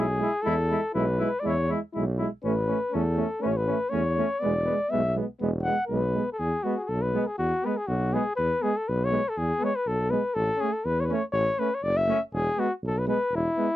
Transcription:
0.00 0.23 B1 medium
0.00 0.44 G#4 medium
0.18 0.29 G#3 medium
0.18 0.31 E4 medium
0.42 0.55 G#3 medium
0.42 0.55 E4 medium
0.42 0.94 A4 loud
0.46 0.73 E2 medium
0.69 0.81 G#3 medium
0.69 0.79 E4 medium
0.94 1.22 B1 loud
0.94 1.05 G#3 medium
0.94 1.04 E4 medium
0.94 1.41 B4 medium
1.18 1.29 G#3 medium
1.18 1.28 E4 medium
1.40 1.53 G#3 medium
1.40 1.49 D5 medium
1.44 1.72 E2 medium
1.44 1.54 E4 medium
1.44 1.71 C#5 loud
1.69 1.80 G#3 medium
1.69 1.79 E4 medium
1.93 2.24 B1 loud
1.93 2.05 G#3 medium
1.93 2.04 E4 medium
2.18 2.29 G#3 soft
2.18 2.28 E4 medium
2.44 2.71 A1 medium
2.44 2.55 A3 medium
2.44 2.54 C#4 medium
2.44 2.96 B4 medium
2.67 2.79 A3 medium
2.67 2.77 C#4 medium
2.91 3.21 E2 loud
2.91 3.03 A3 medium
2.91 3.02 C#4 medium
2.91 3.44 A4 medium
3.16 3.27 A3 medium
3.16 3.27 C#4 medium
3.41 3.71 A1 medium
3.41 3.52 A3 medium
3.41 3.51 C#4 medium
3.41 3.49 B4 medium
3.47 3.58 C#5 medium
3.57 3.91 B4 medium
3.66 3.78 A3 medium
3.66 3.76 C#4 medium
3.90 4.20 E2 loud
3.90 4.01 A3 medium
3.90 4.02 C#4 medium
3.90 4.41 C#5 medium
4.17 4.27 A3 medium
4.17 4.27 C#4 medium
4.40 4.70 E1 loud
4.40 4.53 G#3 medium
4.40 4.51 B3 medium
4.40 4.92 D5 medium
4.64 4.74 B3 medium
4.69 4.78 G#3 medium
4.90 5.20 B1 medium
4.90 5.01 G#3 medium
4.90 5.00 B3 medium
4.90 5.15 E5 medium
5.15 5.25 G#3 medium
5.15 5.26 B3 medium
5.40 5.68 E1 loud
5.40 5.51 G#3 medium
5.40 5.50 B3 medium
5.63 5.76 G#3 medium
5.63 5.75 B3 medium
5.63 5.86 F#5 loud
5.87 6.17 B1 loud
5.87 6.00 G#3 medium
5.87 6.29 B4 medium
5.92 6.01 B3 medium
6.13 6.24 G#3 medium
6.13 6.26 B3 medium
6.33 6.41 A4 medium
6.39 6.53 E2 medium
6.39 6.65 G#4 loud
6.63 6.74 G#3 medium
6.63 6.75 B3 medium
6.63 6.78 F#4 medium
6.77 6.86 F#4 medium
6.77 6.81 G#4 medium
6.85 6.90 G#4 medium
6.85 7.03 A4 medium
6.89 7.16 B1 medium
7.02 7.29 B4 medium
7.13 7.24 G#3 medium
7.13 7.23 B3 medium
7.27 7.37 G#4 medium
7.38 7.52 E2 medium
7.38 7.67 F#4 loud
7.63 7.75 G#3 medium
7.63 7.73 B3 medium
7.63 7.78 B4 medium
7.77 7.89 G#4 medium
7.87 8.16 B1 loud
7.87 8.15 F#4 medium
8.13 8.24 G#3 medium
8.13 8.23 B3 medium
8.13 8.35 G#4 medium
8.36 8.52 E2 medium
8.36 8.64 B4 loud
8.61 8.73 G#3 medium
8.61 8.71 B3 medium
8.61 8.78 G#4 medium
8.77 8.90 A4 medium
8.88 9.16 B1 loud
8.88 9.06 B4 medium
9.04 9.30 C#5 medium
9.10 9.21 G#3 medium
9.10 9.20 B3 medium
9.29 9.39 A4 medium
9.38 9.51 E2 medium
9.38 9.66 G#4 medium
9.59 9.72 G#3 medium
9.59 9.69 B3 medium
9.64 9.77 C#5 medium
9.76 9.89 B4 medium
9.87 10.14 B1 medium
9.87 10.12 A4 medium
10.10 10.22 G#3 medium
10.10 10.20 B3 medium
10.10 10.36 B4 medium
10.34 10.49 A1 medium
10.34 10.62 A4 loud
10.56 10.67 C#4 medium
10.56 10.74 G#4 loud
10.62 10.72 A3 medium
10.73 10.87 A4 medium
10.85 11.12 E2 medium
10.85 11.02 B4 medium
11.00 11.13 B4 medium
11.00 11.04 C#5 medium
11.09 11.21 A3 medium
11.09 11.19 C#4 medium
11.09 11.24 C#5 medium
11.32 11.47 A1 loud
11.32 11.60 C#5 loud
11.59 11.69 A3 medium
11.59 11.69 C#4 medium
11.59 11.76 B4 loud
11.74 11.84 C#5 medium
11.83 12.11 F#1 medium
11.83 11.98 D5 loud
11.97 12.22 E5 loud
12.07 12.17 A3 medium
12.07 12.18 C#4 medium
12.33 12.47 E1 loud
12.33 12.61 G#4 loud
12.57 12.68 G#3 medium
12.57 12.67 B3 medium
12.57 12.72 F#4 medium
12.83 13.10 B1 medium
12.83 13.00 A4 medium
12.98 13.07 B4 medium
13.06 13.18 G#3 medium
13.06 13.17 B3 medium
13.06 13.37 B4 medium
13.32 13.46 E1 medium
13.32 13.76 E4 loud
13.57 13.68 G#3 medium
13.57 13.67 B3 medium

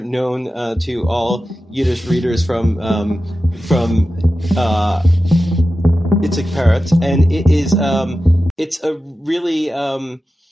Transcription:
0.76 0.93 F2 medium
0.76 8.50 F2 medium
1.03 1.19 F2 medium
1.30 1.46 G#3 medium
1.83 2.08 F2 medium
2.10 2.35 F3 medium
2.37 2.53 F2 medium
2.63 2.80 F2 medium
2.90 3.07 G#3 medium
3.43 3.69 F2 medium
3.70 3.96 F3 medium
3.97 4.14 F2 medium
4.24 4.41 F2 medium
4.51 4.67 G#3 medium
5.04 5.29 F2 medium
5.31 5.56 F3 medium
5.58 5.75 F2 medium
5.84 6.01 F2 loud
6.12 6.28 G#3 medium
6.65 6.90 F2 medium
6.92 7.17 F3 medium
7.18 7.35 F2 medium
7.45 7.62 F2 medium
7.72 7.89 G#3 medium
8.26 8.50 F2 medium

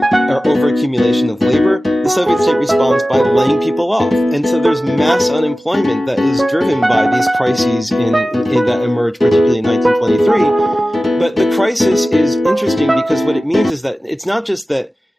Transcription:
0.02 0.13 G#5 medium
0.11 0.31 A#3 medium
0.11 0.31 C#4 medium
0.11 0.31 F#4 medium
0.11 1.60 F#5 medium
0.44 0.51 B3 medium
0.44 0.51 D#4 medium
0.44 0.51 F#4 medium
0.54 0.81 B3 medium
0.54 0.81 D#4 medium
0.54 0.81 F#4 medium
0.97 1.24 B3 medium
0.97 1.24 D#4 medium
0.97 1.24 F#4 loud
1.41 1.48 B3 medium
1.41 1.48 D#4 medium
1.41 1.48 F#4 loud
1.52 1.72 B3 medium
1.52 1.72 D#4 medium
1.52 1.72 F#4 medium
1.85 2.04 B3 medium
1.85 2.04 D#4 medium
1.85 2.04 F#4 medium
2.05 2.28 F#4 medium
2.26 2.35 B3 medium
2.26 2.35 E4 medium
2.26 2.49 G#4 medium
2.26 2.35 G#4 medium
2.38 2.58 B3 medium
2.38 2.58 E4 medium
2.38 2.58 G#4 medium
2.47 2.71 B4 medium
2.69 2.97 B3 medium
2.69 2.97 E4 medium
2.69 2.97 G#4 medium
2.69 2.79 E5 medium
2.90 3.21 C#5 medium
3.13 3.20 B3 medium
3.13 3.20 E4 medium
3.13 3.21 G#4 medium
3.20 3.36 B4 medium
3.24 3.38 B3 medium
3.24 3.38 E4 medium
3.24 3.38 G#4 medium
3.35 3.97 G#4 medium
3.46 3.79 B3 medium
3.46 3.79 E4 medium
3.46 3.79 G#4 medium
3.99 4.07 B3 medium
3.99 4.07 E4 medium
3.99 4.07 A4 medium
4.11 4.31 B3 medium
4.11 4.31 E4 medium
4.11 4.31 A4 medium
4.43 4.70 B3 medium
4.43 4.70 E4 medium
4.43 4.70 A4 medium
4.65 5.06 A4 medium
4.86 4.94 B3 medium
4.86 4.94 E4 medium
4.86 4.94 A4 medium
4.97 5.11 B3 medium
4.97 5.11 E4 medium
4.97 5.11 A4 medium
5.09 5.70 B4 loud
5.19 5.52 B3 medium
5.19 5.52 E4 medium
5.19 5.52 A4 medium
5.74 5.80 C#4 medium
5.74 5.81 F#4 medium
5.74 5.81 A4 loud
5.84 6.04 C#4 medium
5.84 6.04 F#4 medium
5.84 6.04 A4 medium
6.17 6.43 C#4 medium
6.17 6.43 F#4 medium
6.17 6.43 A4 medium
6.39 6.84 C#5 medium
6.60 6.67 C#4 medium
6.60 6.67 F#4 medium
6.60 6.67 A4 medium
6.72 6.85 C#4 medium
6.72 6.84 F#4 medium
6.72 6.85 A4 medium
6.83 6.89 F#5 loud
6.90 7.25 C#4 medium
6.90 7.26 F#4 medium
6.90 7.26 A4 medium
6.90 6.96 F#5 medium
6.97 7.04 F#5 medium
7.06 7.11 F#5 medium
7.12 7.18 F#5 medium
7.20 7.25 F#5 medium
7.27 7.33 F#5 medium
7.35 7.42 F#5 medium
7.46 7.53 B3 medium
7.46 7.54 E4 medium
7.46 7.53 F#4 medium
7.58 7.78 B3 medium
7.58 7.78 E4 medium
7.58 7.78 F#4 medium
7.91 8.12 B3 medium
7.91 8.12 E4 medium
7.91 8.12 F#4 medium
8.13 8.57 D#5 loud
8.34 8.40 B3 medium
8.34 8.40 D#4 medium
8.34 8.40 F#4 medium
8.45 8.58 B3 medium
8.45 8.58 D#4 medium
8.45 8.58 F#4 medium
8.56 9.17 B4 medium
8.67 8.99 B3 medium
8.67 8.99 D#4 medium
8.67 8.99 F#4 medium
9.20 9.27 B3 medium
9.20 9.27 E4 medium
9.20 9.27 G#4 medium
9.31 9.51 B3 medium
9.31 9.51 E4 medium
9.31 9.51 G#4 loud
9.64 9.90 B3 medium
9.64 9.90 E4 medium
9.64 9.90 F#4 medium
9.85 10.30 B4 loud
10.07 10.14 B3 medium
10.07 10.14 E4 medium
10.07 10.14 G#4 medium
10.18 10.31 B3 medium
10.18 10.31 E4 medium
10.18 10.31 G#4 medium
10.28 10.35 G#4 medium
10.37 10.72 B3 medium
10.37 10.72 E4 medium
10.37 10.42 G#4 medium
10.37 10.72 G#4 medium
10.44 10.48 G#4 medium
10.50 10.57 G#4 medium
10.59 10.65 G#4 medium
10.66 10.72 G#4 medium
10.73 10.78 G#4 medium
10.79 10.87 G#4 medium
10.93 11.00 B3 medium
10.93 11.00 E4 medium
10.93 11.00 A4 medium
11.04 11.24 B3 medium
11.04 11.24 E4 medium
11.04 11.24 A4 loud
11.36 11.63 B3 medium
11.36 11.63 E4 medium
11.36 11.63 A4 medium
11.80 11.87 B3 medium
11.80 11.87 E4 medium
11.80 11.87 A4 loud
11.91 12.04 B3 medium
11.91 12.04 E4 medium
11.91 12.04 G#4 medium
12.12 12.45 B3 medium
12.12 12.45 E4 medium
12.12 12.45 A4 loud
12.45 12.90 C5 medium
12.66 12.73 C4 medium
12.66 12.73 E4 medium
12.66 12.74 A4 medium
12.77 12.97 C4 medium
12.77 12.97 E4 medium
12.77 12.97 A4 medium
12.89 13.50 E5 loud
13.10 13.37 C4 medium
13.10 13.36 E4 medium
13.10 13.37 A4 medium
13.54 13.61 C4 loud
13.54 13.61 E4 medium
13.54 13.61 A4 loud
13.64 13.70 C4 medium
13.64 13.70 E4 medium
13.64 13.70 F#4 medium

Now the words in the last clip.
or overaccumulation of labor, the Soviet state responds by laying people off. And so there's mass unemployment that is driven by these crises in, in that emerge, particularly in 1923. But the crisis is interesting because what it means is that it's not just that